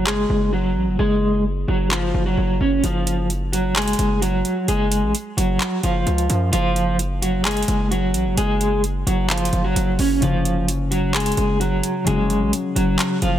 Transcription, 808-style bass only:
Already playing: F#1
0.30 F#1
0.76 A1
0.88 F#1
0.99 F#1
1.68 F#1
2.14 F#1
2.38 F#1
2.61 F#1
2.84 F#1
3.99 F#1
4.68 F#1
5.03 A1
5.37 F#1
5.84 F#1
6.07 C#2
6.30 F#2
6.53 F#1
7.68 F#1
8.14 A1
8.26 F#1
8.38 F#1
9.07 F#1
9.53 F#1
9.76 F#1
9.99 F#1
10.22 F#1
11.38 F#1
12.07 F#1
12.41 A1
12.76 F#1
13.22 F#1

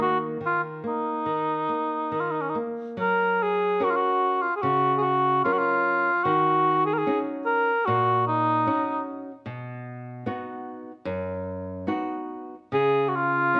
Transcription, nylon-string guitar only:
Already playing: D#3
0.00 A#3
0.41 D#3
0.84 A#3
1.26 D#3
1.69 A#3
2.12 D#3
2.55 A#3
2.97 F#3
3.80 C#4 F#4 A#4
4.63 C#3
5.45 F#3 C#4 A#4
6.25 D#3
7.07 C#4 D#4 F#4
7.87 A#2
8.66 C#4 D#4 F#4
9.46 B2
10.26 B3 D#4 F#4
11.05 F#2
11.87 B3 D#4 F#4
12.72 C#3
13.54 C#4 D#4 F4

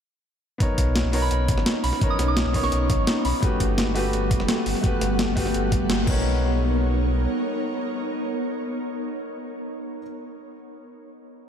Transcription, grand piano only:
0.58 B3 D#4 A#4
0.63 C#5
1.12 B3 D#4 A#4 C#5
1.99 B3 D#4 A#4
2.04 C#5
2.53 B3 D#4 A#4 C#5
3.40 A3 F#4 G4
3.45 B4
3.95 A3 F#4 G4 B4
4.82 A3 F#4 G4
4.86 B4
5.36 A3 F#4 G4 B4
6.04 B3 D#4
6.08 A#4 C#5

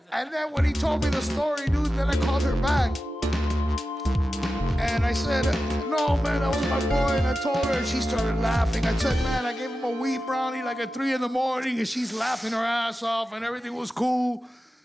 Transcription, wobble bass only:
0.57 D2
0.85 D2
1.67 A1
2.13 D2
2.50 F1
2.68 D2
3.23 D2
4.05 C2
4.15 C2
4.60 F1
4.88 D2
4.98 D2
5.26 D2
6.08 A1
6.53 D2
6.90 F1
7.08 D2
7.63 D2
8.18 A1
8.55 A1
9.01 D2
9.11 D1

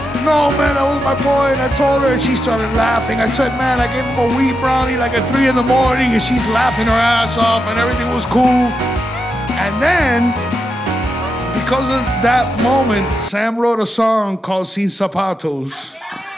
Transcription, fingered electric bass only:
0.00 F#1
0.15 F#1
0.50 C#2
0.67 D#1
1.03 F#1
1.19 A#1
1.55 A#1
1.71 C#2
2.07 B1
2.23 D#2
2.58 C#2
2.75 D#1
3.09 A#1
3.26 C#2
3.60 B1
3.78 A#1
4.13 F#1
4.30 F#1
4.65 C#2
4.81 D#1
5.16 F#1
5.33 A#1
5.68 A#1
5.85 C#2
6.20 B1
6.37 D#2
6.72 C#2
6.89 G#1
7.24 D#2
7.40 F#2
7.75 F2
7.93 D#2
8.27 B1
8.44 B1
8.80 F#1
8.96 G#1
9.32 B1
9.48 D#2
9.83 D#2
10.00 F#2
10.35 F2
10.52 G#2
10.87 F#2
11.04 D#1
11.39 A#1
11.56 C#2
11.91 B1
12.07 A#1
12.43 F#1
12.59 F#1
12.94 C#2
13.11 D#1

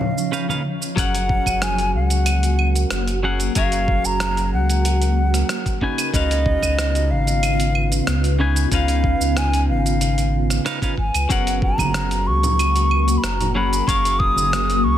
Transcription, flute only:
Already playing: F5
0.99 F#5
1.63 G#5
1.96 F#5
3.56 F5
4.06 A#5
4.54 F#5
6.14 D#5
7.11 F5
8.73 F5
9.37 G#5
9.69 F5
10.99 G#5
11.31 F#5
11.64 A#5
12.27 C#6
13.18 B5
13.24 A#5
13.56 B5
13.88 C#6
14.19 D#6
14.84 C#6

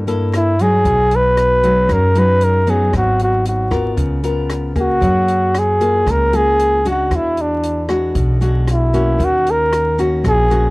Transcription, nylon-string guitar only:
Already playing: G2
0.07 A#3 E4 A4
0.60 F#3 G#3 D#4
0.85 B2
1.63 F#3 G#3 D#4
1.88 F#2
2.15 F#3 G#3 D#4
2.67 F#3 B3 D#4
2.93 G#2
3.71 B3 F4 A#4
3.97 C#3
4.23 B3 F4 A#4
4.75 A#3 G#4
5.01 F#3
5.81 A#3 F4 G#4
6.07 C#3
6.33 A#3 F4 G#4
6.85 G#3 D4 F#4
7.11 E3
7.88 G#3 D4 F#4
8.15 B2
8.41 G#3 D4 F#4
8.93 A#3 C#4 F#4
9.18 D#3
9.98 A#3 C#4 F#4
10.25 A#2
10.50 A#3 C#4 F#4

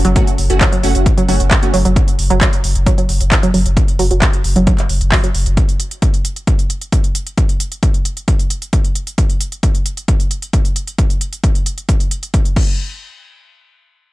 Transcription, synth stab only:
0.16 A3 C#4 F#4
0.50 A3 C#4 F#4
0.83 A3 C#4 F#4
1.29 A3 C#4 F#4
1.63 A3 C#4 F#4

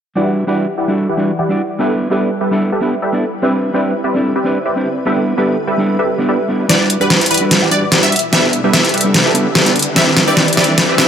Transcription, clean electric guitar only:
0.16 G3 D4 E4 F#4 B4
0.47 G3 D4 E4 F#4 B4
0.88 G3 D4 E4 F#4 A4
1.17 G3 D4 E4 F#4 B4
1.49 G3 D4 E4 F#4 D5
1.79 G3 B3 D4 E4 B4
2.10 G3 B3 D4 E4 B4
2.51 G3 B3 D4 E4 A4
2.81 G3 B3 D4 E4 B4
3.12 G3 B3 D4 E4 D5
3.42 G3 C4 D4 E4 B4
3.74 G3 C4 D4 E4 B4
4.14 G3 C4 D4 E4 A4
4.44 G3 C4 D4 E4 B4
4.76 G3 C4 D4 E4 C5
5.05 G3 B3 D4 E4 B4
5.37 G3 B3 D4 E4 B4
5.78 G3 B3 D4 E4 A4
6.18 G3 B3 D4 E4 B4
6.48 G3 B3 D4 E4 B4
6.69 G3 D4 E4 F#4 B4
7.00 G3 D4 E4 F#4 B4
7.41 G3 D4 E4 F#4 A4
7.71 G3 D4 E4 F#4 B4
8.02 G3 D4 E4 F#4 D5
8.32 G3 B3 D4 E4 B4
8.63 G3 B3 D4 E4 B4
9.04 G3 B3 D4 E4 A4
9.34 G3 B3 D4 E4 B4
9.65 G3 B3 D4 E4 D5
9.95 G3 C4 D4 E4 B4
10.27 G3 C4 D4 E4 B4
10.67 G3 C4 D4 E4 A4
10.97 G3 C4 D4 E4 B4

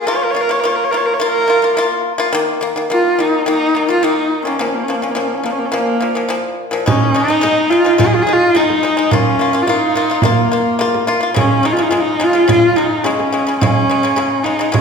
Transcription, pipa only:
0.07 A#3 F4
0.35 A#3 F4
0.49 A#3 F4
0.64 A#3 F4
0.93 A#3 F4
1.20 A#3 F4
1.48 A#3 F4
1.62 A#3 F4
1.77 A#3 F4
2.18 A#3 F4
2.33 D#3 A#3
2.61 D#3 A#3
2.76 D#3 A#3
2.90 D#3 A#3
3.19 D#3 A#3
3.46 D#3 A#3
3.75 D#3 A#3
3.89 D#3 A#3
4.03 D#3 A#3
4.45 D#3 A#3
4.59 A#2 F3
4.88 A#2 F3
5.02 A#2 F3
5.15 A#2 F3
5.43 A#2 F3
5.72 A#2 F3
6.00 A#2 F3
6.15 A#2 F3
6.29 A#2 F3
6.71 A#2 F3
6.86 G#3 D#4
7.14 G#3 D#4
7.28 G#3 D#4
7.41 G#3 D#4
7.71 G#3 D#4
7.84 G#3 D#4
7.98 G#3 D#4
8.27 G#3 D#4
8.55 G#3 D#4
8.83 G#3 D#4
8.97 G#3 D#4
9.11 A#3 F4
9.39 A#3 F4
9.53 A#3 F4
9.67 A#3 F4
9.95 A#3 F4
10.10 A#3 F4
10.23 A#3 F4
10.52 A#3 F4
10.79 A#3 F4
11.07 A#3 F4
11.21 A#3 F4
11.34 C#3 G#3
11.63 C#3 G#3
11.77 C#3 G#3
11.91 C#3 G#3
12.20 C#3 G#3
12.33 C#3 G#3
12.48 C#3 G#3
12.76 C#3 G#3
13.04 C#3 G#3
13.32 C#3 G#3
13.47 C#3 G#3
13.61 C#3 G#3
13.89 C#3 G#3
14.03 C#3 G#3
14.16 C#3 G#3
14.44 C#3 G#3
14.59 C#3 G#3
14.72 C#3 G#3

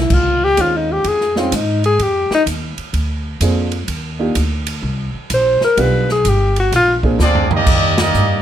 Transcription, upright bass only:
0.10 C#2
0.57 D#2
1.04 F2
1.52 G#2
1.99 F2
2.30 muted upright bass stroke
2.46 D#2
2.78 muted upright bass stroke
2.93 D2
3.40 F2
3.88 D#2
4.36 D2
4.83 C2
5.14 muted upright bass stroke
5.30 A#1
5.62 muted upright bass stroke
5.77 B1
6.25 G1
6.72 A#1
7.19 D2
7.66 D#2
8.14 G2

